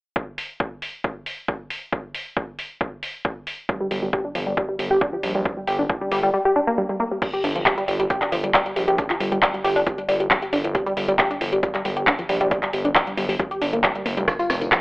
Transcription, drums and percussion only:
0.16 kick
0.38 open hi-hat
0.60 kick
0.82 open hi-hat
1.04 kick
1.26 open hi-hat
1.48 kick
1.70 open hi-hat
1.92 kick
2.15 open hi-hat
2.37 kick
2.59 open hi-hat
2.81 kick
3.03 open hi-hat
3.25 kick
3.47 open hi-hat
3.69 kick
3.91 open hi-hat
4.13 kick
4.35 open hi-hat
4.57 kick
4.79 open hi-hat
5.01 kick
5.23 open hi-hat
5.45 kick
5.67 open hi-hat
5.90 kick
6.12 open hi-hat
7.22 kick, closed hi-hat, crash
7.34 closed hi-hat
7.44 open hi-hat
7.56 closed hi-hat
7.66 kick, clap, closed hi-hat
7.78 closed hi-hat
7.88 open hi-hat
8.00 closed hi-hat
8.10 kick, closed hi-hat
8.22 clap, closed hi-hat
8.32 open hi-hat
8.44 closed hi-hat
8.54 kick, clap, closed hi-hat
8.66 closed hi-hat
8.76 open hi-hat
8.88 closed hi-hat
8.98 kick, closed hi-hat
9.10 clap, closed hi-hat
9.20 open hi-hat
9.32 closed hi-hat
9.42 kick, clap, closed hi-hat
9.54 closed hi-hat
9.65 open hi-hat
9.76 open hi-hat
9.87 kick, closed hi-hat
9.98 closed hi-hat
10.09 open hi-hat
10.20 closed hi-hat
10.31 kick, clap, closed hi-hat
10.42 closed hi-hat
10.53 open hi-hat
10.64 closed hi-hat
10.75 kick, closed hi-hat
10.86 closed hi-hat
10.97 open hi-hat
11.08 closed hi-hat
11.19 kick, clap, closed hi-hat
11.31 closed hi-hat
11.41 open hi-hat
11.53 closed hi-hat
11.63 kick, closed hi-hat
11.75 clap, closed hi-hat
11.85 open hi-hat
11.97 closed hi-hat
12.07 kick, clap, closed hi-hat
12.19 closed hi-hat
12.29 open hi-hat
12.41 closed hi-hat
12.51 kick, closed hi-hat
12.63 clap, closed hi-hat
12.73 open hi-hat
12.85 closed hi-hat
12.95 kick, clap, closed hi-hat
13.07 closed hi-hat
13.17 open hi-hat
13.29 open hi-hat
13.39 kick, closed hi-hat
13.51 closed hi-hat
13.62 open hi-hat
13.73 closed hi-hat
13.84 kick, clap, closed hi-hat
13.95 closed hi-hat
14.06 open hi-hat
14.17 closed hi-hat
14.28 kick, cross-stick, closed hi-hat, tambourine
14.39 closed hi-hat, tambourine
14.50 cross-stick, open hi-hat, tambourine
14.61 closed hi-hat, tambourine
14.72 kick, cross-stick, clap, closed hi-hat, tambourine

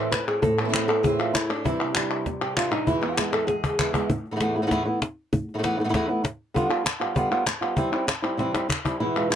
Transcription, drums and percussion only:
0.13 cajon slap, clap
0.28 clap
0.43 cajon bass
0.74 cajon slap, clap
0.89 clap
1.04 cajon bass
1.35 cajon slap, clap
1.50 clap
1.66 cajon bass
1.95 cajon slap, clap
2.11 clap
2.26 cajon bass, cajon slap
2.57 cajon slap, clap
2.72 clap
2.87 cajon bass
3.18 cajon slap, clap
3.33 clap
3.48 cajon slap
3.64 cajon bass
3.79 cajon bass, clap
3.94 cajon bass, clap
4.09 cajon bass
4.26 cajon slap
4.40 cajon slap
4.71 cajon bass, cajon slap
5.02 cajon slap
5.33 cajon bass
5.49 cajon slap
5.64 cajon slap
5.94 cajon bass, cajon slap
6.10 cajon slap
6.25 cajon slap
6.56 cajon bass
6.86 cajon slap, clap
7.01 clap
7.16 cajon bass
7.46 cajon slap, clap
7.62 clap
7.77 cajon bass
7.92 cajon slap
8.08 cajon slap, clap
8.24 clap
8.39 cajon slap
8.55 cajon slap
8.70 cajon bass, clap
8.85 cajon bass, clap
9.32 clap

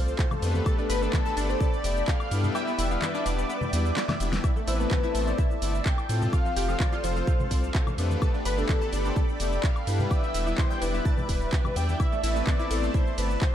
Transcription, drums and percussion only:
0.08 cabasa
0.19 kick, clap, cabasa
0.31 high conga, low conga, cabasa, high woodblock
0.42 open hi-hat, cabasa, high woodblock
0.55 high conga, cabasa
0.66 kick, cabasa, high woodblock
0.79 cabasa
0.90 open hi-hat, cabasa
1.02 cabasa
1.13 kick, clap, high conga, cabasa
1.26 cabasa
1.37 open hi-hat, cabasa
1.50 cabasa
1.61 kick, cabasa
1.73 cabasa
1.84 open hi-hat, cabasa
1.97 cabasa
2.08 kick, clap, cabasa
2.20 cabasa, high woodblock
2.31 open hi-hat, cabasa
2.44 low conga, cabasa, high woodblock
2.55 cabasa, high woodblock
2.68 cabasa
2.79 open hi-hat, cabasa
2.91 cabasa, high woodblock
3.02 clap, high conga, cabasa
3.15 cabasa, high woodblock
3.26 open hi-hat, cabasa
3.38 cabasa
3.50 cabasa
3.61 high conga, low conga, cabasa
3.73 open hi-hat, cabasa
3.86 cabasa
3.97 snare, clap, cabasa
4.08 snare, high conga, low conga, cabasa, high woodblock
4.20 open hi-hat, cabasa, high woodblock
4.32 snare, high conga, cabasa
4.44 kick, cabasa, high woodblock
4.56 cabasa
4.68 open hi-hat, cabasa
4.80 cabasa
4.91 kick, clap, high conga, cabasa
5.04 cabasa
5.15 open hi-hat, cabasa
5.27 cabasa
5.38 kick, cabasa
5.51 cabasa
5.62 open hi-hat, cabasa
5.75 cabasa
5.86 kick, clap, cabasa
5.98 cabasa, high woodblock
6.09 open hi-hat, cabasa
6.22 low conga, cabasa, high woodblock
6.33 kick, cabasa, high woodblock
6.46 cabasa
6.57 open hi-hat, cabasa
6.68 cabasa, high woodblock
6.80 kick, clap, high conga, cabasa
6.93 cabasa, high woodblock
7.04 open hi-hat, cabasa
7.16 cabasa
7.27 kick, cabasa
7.39 high conga, low conga, cabasa
7.51 kick, open hi-hat, cabasa
7.64 cabasa
7.75 kick, clap, cabasa
7.87 high conga, low conga, cabasa, high woodblock
7.98 open hi-hat, cabasa, high woodblock
8.11 high conga, cabasa
8.22 kick, cabasa, high woodblock
8.34 cabasa
8.45 open hi-hat, cabasa
8.58 cabasa
8.69 kick, clap, high conga, cabasa
8.82 cabasa
8.93 open hi-hat, cabasa
9.05 cabasa
9.16 kick, cabasa
9.29 cabasa
9.40 open hi-hat, cabasa
9.52 cabasa
9.63 kick, clap, cabasa
9.76 cabasa, high woodblock
9.87 open hi-hat, cabasa
10.00 low conga, cabasa, high woodblock
10.11 kick, cabasa, high woodblock
10.23 cabasa
10.34 open hi-hat, cabasa
10.46 cabasa, high woodblock
10.58 kick, clap, high conga, cabasa
10.70 cabasa, high woodblock
10.82 open hi-hat, cabasa
10.94 cabasa
11.05 kick, cabasa
11.18 high conga, low conga, cabasa
11.29 kick, open hi-hat, cabasa
11.42 cabasa
11.52 kick, clap, cabasa
11.64 high conga, low conga, cabasa, high woodblock
11.76 open hi-hat, cabasa, high woodblock
11.89 high conga, cabasa
12.00 kick, cabasa, high woodblock
12.12 cabasa
12.24 open hi-hat, ride, cabasa
12.36 cabasa
12.47 kick, clap, high conga, cabasa
12.60 cabasa
12.71 open hi-hat, ride, cabasa
12.83 cabasa
12.94 kick, cabasa
13.07 cabasa
13.18 open hi-hat, ride, cabasa
13.30 cabasa
13.41 kick, clap, cabasa

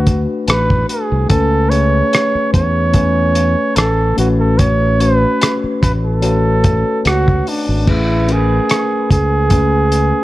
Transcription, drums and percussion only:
0.07 kick, closed hi-hat
0.48 cross-stick, closed hi-hat
0.70 kick
0.89 closed hi-hat
1.30 kick, closed hi-hat
1.72 closed hi-hat
2.13 cross-stick, closed hi-hat
2.54 kick, closed hi-hat
2.94 kick, closed hi-hat
3.35 closed hi-hat
3.76 cross-stick, closed hi-hat
4.18 closed hi-hat
4.59 kick, closed hi-hat
5.00 closed hi-hat
5.41 cross-stick, closed hi-hat
5.83 kick, closed hi-hat
6.22 closed hi-hat
6.64 kick, closed hi-hat
7.05 cross-stick, closed hi-hat
7.28 kick
7.47 open hi-hat
7.87 kick, crash
8.29 closed hi-hat
8.69 cross-stick, closed hi-hat
9.11 kick, closed hi-hat
9.50 kick, closed hi-hat
9.92 closed hi-hat

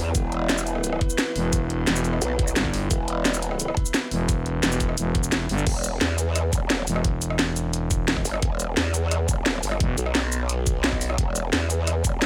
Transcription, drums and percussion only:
0.15 kick, closed hi-hat, shaker
0.32 closed hi-hat
0.49 snare, closed hi-hat, shaker
0.58 shaker
0.67 closed hi-hat, shaker
0.75 cross-stick
0.84 closed hi-hat, shaker
0.92 cross-stick
1.01 kick, closed hi-hat
1.10 shaker
1.18 snare, closed hi-hat, shaker
1.36 open hi-hat
1.53 kick, closed hi-hat, shaker
1.70 closed hi-hat
1.87 snare, closed hi-hat, shaker
1.96 shaker
2.05 closed hi-hat, shaker
2.13 cross-stick
2.22 closed hi-hat, shaker
2.39 kick, closed hi-hat
2.48 shaker
2.56 snare, closed hi-hat, shaker
2.65 kick
2.73 open hi-hat
2.91 kick, closed hi-hat, shaker
3.08 closed hi-hat
3.25 snare, closed hi-hat, shaker
3.34 shaker
3.42 closed hi-hat, shaker
3.51 cross-stick
3.60 closed hi-hat, shaker
3.68 cross-stick
3.77 kick, closed hi-hat
3.86 shaker
3.94 snare, closed hi-hat, shaker
4.11 open hi-hat
4.29 kick, closed hi-hat, shaker
4.46 closed hi-hat
4.63 snare, closed hi-hat, shaker
4.72 shaker
4.80 kick, closed hi-hat, shaker
4.89 cross-stick
4.98 closed hi-hat, shaker
5.15 kick, closed hi-hat
5.23 shaker
5.32 snare, closed hi-hat, shaker
5.49 open hi-hat
5.58 shaker
5.67 kick, closed hi-hat, crash
5.84 closed hi-hat, shaker
6.01 snare, closed hi-hat
6.18 closed hi-hat, shaker
6.36 cross-stick, closed hi-hat, shaker
6.53 kick, closed hi-hat, shaker
6.70 snare, closed hi-hat
6.87 open hi-hat, shaker
6.96 cross-stick
7.04 kick, closed hi-hat
7.22 closed hi-hat, shaker
7.30 cross-stick
7.39 snare, closed hi-hat
7.56 closed hi-hat, shaker
7.73 closed hi-hat, shaker
7.91 kick, closed hi-hat, shaker
8.08 snare, closed hi-hat
8.17 kick, cross-stick
8.25 open hi-hat, shaker
8.34 cross-stick
8.42 kick, closed hi-hat
8.60 closed hi-hat, shaker
8.77 snare, closed hi-hat
8.94 closed hi-hat, shaker
9.11 cross-stick, closed hi-hat, shaker
9.29 kick, closed hi-hat, shaker
9.46 snare, closed hi-hat
9.63 open hi-hat, shaker
9.72 cross-stick
9.80 kick, closed hi-hat
9.98 closed hi-hat, shaker
10.06 cross-stick
10.15 snare, closed hi-hat
10.32 closed hi-hat, shaker
10.49 closed hi-hat, shaker
10.67 kick, closed hi-hat, shaker
10.84 snare, closed hi-hat
10.92 kick, cross-stick
11.01 open hi-hat, shaker
11.10 cross-stick
11.18 kick, closed hi-hat
11.36 closed hi-hat, shaker
11.53 snare, closed hi-hat
11.70 closed hi-hat, shaker
11.87 cross-stick, closed hi-hat, shaker
12.04 kick, closed hi-hat, shaker
12.22 snare, closed hi-hat

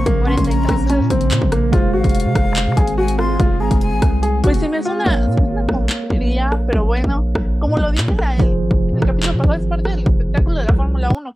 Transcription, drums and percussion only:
0.06 kick, closed hi-hat
0.38 kick, closed hi-hat
0.44 closed hi-hat
0.51 closed hi-hat
0.69 kick, cross-stick, closed hi-hat
0.90 closed hi-hat
1.10 kick, closed hi-hat
1.21 closed hi-hat
1.31 clap, closed hi-hat
1.42 kick
1.52 cross-stick, closed hi-hat
1.73 kick, closed hi-hat
2.04 kick, closed hi-hat
2.09 closed hi-hat
2.15 closed hi-hat
2.20 closed hi-hat
2.35 kick, cross-stick, closed hi-hat
2.56 clap, closed hi-hat
2.77 kick, closed hi-hat
2.87 closed hi-hat
3.08 closed hi-hat
3.19 cross-stick
3.40 kick, closed hi-hat
3.71 kick, closed hi-hat
3.81 closed hi-hat
4.02 kick, cross-stick, closed hi-hat
4.23 closed hi-hat
4.44 kick, closed hi-hat
4.54 closed hi-hat
5.06 kick
5.37 kick
5.69 kick, cross-stick
5.90 clap
6.10 kick
6.52 cross-stick
6.73 kick
7.04 kick
7.35 kick, cross-stick
7.77 kick
7.98 clap
8.08 kick
8.19 cross-stick
8.40 kick
8.71 kick
9.02 kick, cross-stick
9.23 clap
9.44 kick
9.85 cross-stick
10.06 kick
10.37 kick
10.69 kick, cross-stick
11.10 kick

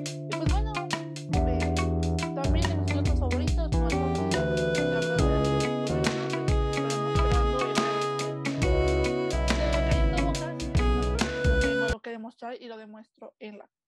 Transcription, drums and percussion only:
0.06 closed hi-hat
0.32 closed hi-hat
0.46 kick, closed hi-hat
0.75 closed hi-hat
0.91 cross-stick, closed hi-hat
1.16 closed hi-hat
1.33 kick, closed hi-hat
1.60 cross-stick, closed hi-hat
1.77 closed hi-hat
2.03 closed hi-hat
2.19 closed hi-hat
2.44 kick, closed hi-hat
2.62 cross-stick, closed hi-hat
2.88 closed hi-hat
3.05 kick, closed hi-hat
3.31 closed hi-hat
3.47 kick, closed hi-hat
3.72 kick, closed hi-hat
3.90 closed hi-hat
4.15 closed hi-hat
4.31 cross-stick, closed hi-hat
4.57 closed hi-hat
4.75 closed hi-hat
5.02 closed hi-hat
5.19 kick, closed hi-hat
5.45 closed hi-hat
5.60 closed hi-hat
5.87 closed hi-hat
6.04 finger snap, snare, closed hi-hat
6.30 closed hi-hat
6.48 kick, closed hi-hat
6.73 closed hi-hat
6.90 closed hi-hat
7.15 kick, closed hi-hat
7.32 kick, closed hi-hat
7.59 closed hi-hat
7.75 finger snap, snare, closed hi-hat
8.01 closed hi-hat
8.19 closed hi-hat
8.45 snare, closed hi-hat
8.62 kick, closed hi-hat
8.88 closed hi-hat
9.04 closed hi-hat
9.31 closed hi-hat
9.48 finger snap, snare, closed hi-hat
9.73 closed hi-hat
9.91 kick, closed hi-hat
10.18 closed hi-hat
10.35 closed hi-hat
10.60 closed hi-hat
10.75 kick, closed hi-hat
11.03 closed hi-hat
11.19 finger snap, snare, closed hi-hat
11.44 kick, closed hi-hat
11.61 closed hi-hat
11.88 snare, closed hi-hat

